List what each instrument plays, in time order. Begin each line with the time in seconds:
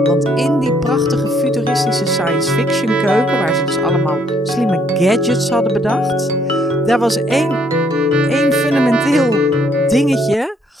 Already playing: harp C#3 E3 B3, marimba D4, vibraphone C#5
0.06 marimba A4
0.26 harp B3, marimba F#4, vibraphone E5
0.46 marimba E4
0.66 harp E3, marimba B4
0.86 marimba D4, vibraphone A4
1.06 harp C#3, marimba E4
1.26 marimba D4, vibraphone C#5
1.46 marimba A4
1.66 harp C#4, oboe E4, marimba G#4, vibraphone F#5
1.87 oboe E4, marimba F#4
2.07 harp F#3, oboe E4, marimba C#5
2.26 oboe E4, marimba E4, vibraphone G#4
2.47 harp C#3, oboe E4, marimba F#4
2.67 oboe E4, marimba E4, vibraphone C#5
2.88 oboe E4, marimba A4
3.07 harp C#4, oboe E4, marimba G#4, vibraphone F#5
3.27 oboe E4, marimba F#4
3.48 harp F#3, oboe E4, marimba C#5
3.68 marimba E4, oboe E4, vibraphone G#4
3.88 harp C#3, oboe E4, marimba F#4
4.08 marimba E4, oboe E4, vibraphone C#5
4.28 marimba A4
4.48 harp C#4, marimba G#4, vibraphone F#5
4.69 marimba F#4
4.89 harp F#3, marimba C#5
5.09 marimba E4, vibraphone G#4
5.29 harp C#3, marimba F#4
5.49 marimba E4, vibraphone C#5
5.70 marimba A4
5.89 harp C#4, marimba G#4, vibraphone F#5
6.10 marimba F#4
6.30 harp F#3, marimba C#5
6.50 marimba E4, vibraphone G#4
6.70 harp C#3, marimba F#4
6.90 marimba E4, vibraphone C#5
7.10 marimba A4
7.30 harp B3, oboe D4, marimba F#4, vibraphone E5
7.51 oboe D4, marimba E4
7.71 harp E3, oboe D4, marimba B4
7.91 marimba D4, oboe D4, vibraphone A4
8.11 harp C#3, oboe D4, marimba E4
8.31 oboe D4, vibraphone C#5
8.52 oboe D4, marimba A4
8.71 harp B3, oboe D4, marimba F#4, vibraphone E5
8.92 oboe D4, marimba E4
9.11 harp E3, oboe D4, marimba B4
9.32 oboe D4, marimba D4, vibraphone A4
9.52 harp C#3, oboe D4, marimba E4
9.72 oboe D4, vibraphone C#5
9.92 marimba A4
10.12 marimba F#4, vibraphone E5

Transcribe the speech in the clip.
Want in die prachtige futuristische science fiction keuken, waar ze dus allemaal slimme gadgets hadden bedacht, daar was één, één fundamenteel dingetje